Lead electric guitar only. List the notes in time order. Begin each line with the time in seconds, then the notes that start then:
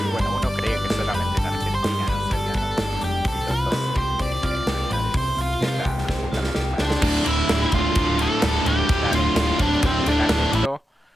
Already playing: B4
0.21 C5
0.44 D5
0.67 D5
1.15 B4
1.38 A4
1.75 C5
2.09 B4
2.32 A4
2.57 A4
3.04 G4
3.28 A4
3.51 B4
3.97 C5
4.22 D5
4.46 D5
4.93 B4
5.17 C5
5.41 F4
6.80 D4 D5
7.27 E4 E5
7.74 F4 F5
8.22 A4 A5
8.67 G4 G5
9.14 F4 F5
9.61 D4 D5
9.85 C4 C5
10.08 D4 D5
10.55 E4 E5